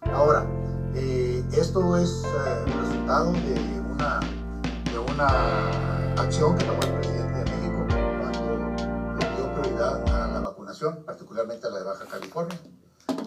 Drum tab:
CC |------------|------------|x-----------|------------|
HH |------------|------------|x-x-x-x-x-x-|x-x-x-x-x-x-|
SD |------------|oo-oo-oo-ooo|------o-----|------o-----|
BD |------------|------------|o-----------|o---------o-|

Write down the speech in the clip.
Ahora, eh, esto es eh, resultado de una, de una acción que tomó el presidente de México cuando eh, dio prioridad a la vacunación, particularmente a la de Baja California,